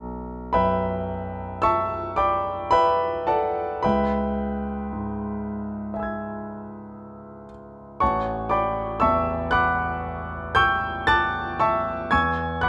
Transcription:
Already playing: B1
0.53 F#2 B4 E5 G5 B5
1.62 E5 A5 C#6 E6
2.16 D5 G5 B5 D6
2.71 B4 E5 G5 B5
3.27 A4 D5 F#5 A5
3.83 C#2 B4 E5 G5 B5
4.93 G#2
5.94 E5 G#5
6.00 E6 G#6
8.00 A1 C#5 F#5 A5 C#6
8.49 D5 G5 B5 D6
9.00 E2 E5 A5 C#6 E6
9.51 F#5 B5 D6 F#6
10.55 G5 C#6 E6 G6
11.07 A5 D6 F#6 A6
11.60 E5 A5 C#6 E6
12.11 E2 G#5 C#6 E6 G#6
12.61 F#5 B5 D6 F#6

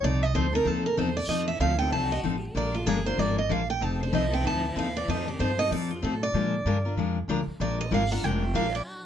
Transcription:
0.03 C2 F3 C4 D#4 A4 D5
0.23 D#5
0.34 D2 F3 C4 D#4 A4 C5
0.53 C4 D#4 A4 A#4
0.65 D#2 F3 C4 D#4 A4
0.86 A#4
0.97 E2 F3 C4 D#4 A4 C5
1.17 D5
1.28 F2 F3 C4 D#4 A4 D#5
1.48 E5
1.60 D2 F3 C4 D#4 A4 F5
1.79 C4 D#4 A4 G5
1.92 C2 F3 C4 D#4 A4 A5
2.12 D#5
2.23 A1 F3 C4 D#4 A4
2.55 A#1 F3 G#3 D4 F4 A#4 D5
2.75 F4
2.86 G1 F3 G#3 D4 F4 G#4 A#4
3.05 D4 F4 A#4 C5
3.18 G#1 F3 G#3 D4 F4 A#4 D5
3.38 D#5
3.49 A#1 F3 G#3 D4 F4 A#4 F5
3.70 G5
3.81 F1 F3 C4 D#4 A4 A5
4.03 C5
4.12 C2 F3 C4 D#4 A4 D#5
4.30 C4 D#4 A4 G5
4.44 D2 F3 C4 D#4 A4 A5
4.76 D#2 F3 C4 D#4 A4 F5
4.97 D5
5.08 F2 F3 C4 D#4 A4 D#5
5.28 G4
5.39 G2 F3 C4 D#4 A4 C5
5.58 C4 D#4 A4 D#5
5.71 F2 F3 C4 D#4 A4 D5
5.91 F4
6.02 A2 F3 C4 D#4 A4
6.23 D5
6.34 A#2 F3 G#3 D4 F4 A#4
6.65 G2 F3 G#3 D4 F4 A#4
6.85 D4 F4 A#4
6.96 F2 F3 G#3 D4 F4 A#4
7.28 D2 F3 G#3 D4 F4 A#4
7.47 muted upright bass stroke
7.60 A#1 F3 G#3 D4 F4 A#4 D5
7.81 D#5
7.91 G#1 F3 G#3 D4 F4 A#4 F5
8.11 D4 F4 A#4 F#5
8.23 F1 F3 G#3 D4 F4 A#4 G5
8.53 A#1 F3 G#3 D4 F4 A#4 F5
8.75 D5

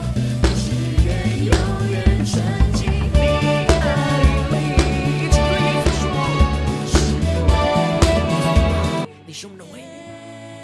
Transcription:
0.02 closed hi-hat, muted conga
0.16 B2, open hi-hat, high conga
0.30 closed hi-hat
0.43 B1, kick, snare, clap
0.57 closed hi-hat, muted conga, high conga
0.70 B2, open hi-hat
0.84 closed hi-hat
0.97 A1, kick, closed hi-hat, low conga
1.11 closed hi-hat, muted conga
1.24 A2, open hi-hat, high conga
1.39 A2, closed hi-hat
1.52 A1, kick, snare, clap
1.65 closed hi-hat, high conga
1.79 A2, open hi-hat, low conga
1.92 closed hi-hat
2.06 A2, kick, high tom, high conga
2.20 high tom, muted conga
2.33 A2, mid tom, high conga
2.47 mid tom
2.60 A1, kick, mid tom, muted conga
2.74 mid tom, high conga
2.87 C#2, floor tom
3.01 floor tom
3.14 D2 D3 A3 D4 F#4 D5, kick, closed hi-hat, muted conga, low conga
3.28 closed hi-hat
3.41 D3, open hi-hat, high conga
3.55 closed hi-hat
3.68 D2 E4 E5, kick, snare, clap
3.83 D4 D5, closed hi-hat, high conga
3.96 D3 C#4 C#5, open hi-hat, low conga
4.09 D3, closed hi-hat
4.23 D2, kick, closed hi-hat, muted conga, high conga
4.37 closed hi-hat, muted conga
4.50 D3, open hi-hat, high conga
4.65 closed hi-hat
4.77 D2, kick, snare, clap, muted conga
4.92 closed hi-hat, muted conga, high conga
5.05 D3, open hi-hat
5.19 closed hi-hat
5.32 D2 B3 D4 D5, kick, closed hi-hat, low conga
5.45 closed hi-hat
5.59 D3, open hi-hat, high conga
5.72 closed hi-hat
5.86 D2 E4 E5, kick, snare, clap, muted conga
5.99 D4 D5, closed hi-hat, high conga
6.12 D3 C#4 C#5, open hi-hat, low conga
6.26 D3, closed hi-hat
6.39 D2, kick, closed hi-hat, high conga
6.53 closed hi-hat, muted conga
6.67 D3, open hi-hat, high conga
6.81 closed hi-hat
6.94 D2, kick, snare, clap, muted conga
7.08 closed hi-hat, muted conga, high conga
7.21 E2 G3 B3 E4, open hi-hat
7.36 closed hi-hat
7.48 D4 D5, kick, closed hi-hat, tambourine, low conga
7.61 closed hi-hat, muted conga
7.75 E3, open hi-hat, tambourine, high conga
7.89 closed hi-hat
8.02 E2 E4 E5, kick, snare, clap, tambourine
8.15 D4 D5, closed hi-hat, high conga
8.29 E3 C#4 C#5, open hi-hat, tambourine, low conga
8.42 E3, closed hi-hat
8.55 E2, kick, closed hi-hat, tambourine, muted conga, high conga
8.69 closed hi-hat
8.83 E3, open hi-hat, tambourine, high conga
8.97 closed hi-hat

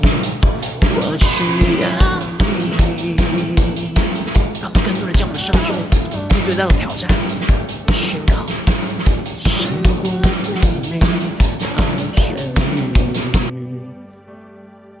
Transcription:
0.03 kick, snare
0.23 closed hi-hat
0.43 kick
0.62 closed hi-hat
0.82 kick, snare
1.01 closed hi-hat
1.21 kick, crash
1.41 closed hi-hat
1.61 kick, snare, closed hi-hat
1.81 closed hi-hat
2.00 kick, closed hi-hat
2.20 closed hi-hat
2.40 kick, snare, closed hi-hat
2.60 closed hi-hat
2.71 snare
2.79 kick, closed hi-hat
2.98 closed hi-hat
3.18 kick, snare, closed hi-hat
3.38 closed hi-hat
3.57 kick, closed hi-hat
3.76 closed hi-hat
3.96 kick, snare, closed hi-hat
4.15 closed hi-hat
4.26 snare
4.35 kick, closed hi-hat
4.55 closed hi-hat
4.75 kick, snare, closed hi-hat
4.95 closed hi-hat
5.14 kick, closed hi-hat
5.34 closed hi-hat
5.53 kick, snare, closed hi-hat
5.73 closed hi-hat
5.92 kick, closed hi-hat
6.11 closed hi-hat
6.30 kick, snare, closed hi-hat
6.50 closed hi-hat
6.70 kick, closed hi-hat
6.89 closed hi-hat
7.09 kick, snare, closed hi-hat
7.29 closed hi-hat
7.40 snare
7.48 kick, closed hi-hat
7.69 closed hi-hat
7.88 kick, snare, closed hi-hat
8.09 closed hi-hat
8.28 kick, closed hi-hat
8.47 snare, closed hi-hat
8.67 kick, snare, closed hi-hat
8.87 closed hi-hat
8.98 snare
9.06 kick, closed hi-hat
9.25 closed hi-hat
9.45 kick, snare, closed hi-hat
9.65 closed hi-hat
9.85 kick, closed hi-hat
10.05 closed hi-hat
10.23 kick, snare, closed hi-hat
10.44 closed hi-hat
10.54 snare
10.62 kick, closed hi-hat
10.83 closed hi-hat
11.01 kick, snare, closed hi-hat
11.21 closed hi-hat
11.40 kick, closed hi-hat
11.59 snare, closed hi-hat
11.78 kick, snare, closed hi-hat
11.98 closed hi-hat
12.17 kick, closed hi-hat
12.37 closed hi-hat
12.56 kick, snare, closed hi-hat
12.77 closed hi-hat
12.95 kick, closed hi-hat
13.14 snare, closed hi-hat
13.34 kick, snare, closed hi-hat

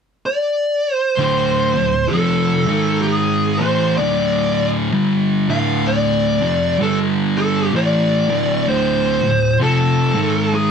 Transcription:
0.26 D5
0.94 C5
1.15 D2 A2 D3 C5
1.74 D2 A2
2.08 A4
2.13 F2 C3 F3
2.68 G#2 D#3 G#3
3.02 G#4
3.58 A2 E3 C5
3.62 A3
3.97 D2 A2 D3 D5
4.93 G2 D3 G3
5.49 D2 A2 D3 F5
5.87 D5
6.42 F2 C3 F3
6.80 G2 D3 G3 A4
7.37 A4
7.74 A2 E3 A3 D5
8.29 D2 A2 D3
8.67 D2 A2 D3 C5
9.23 D2 A2
9.60 F2 C3 F3 A4
10.15 G#2 D#3 G#3
10.54 G#4

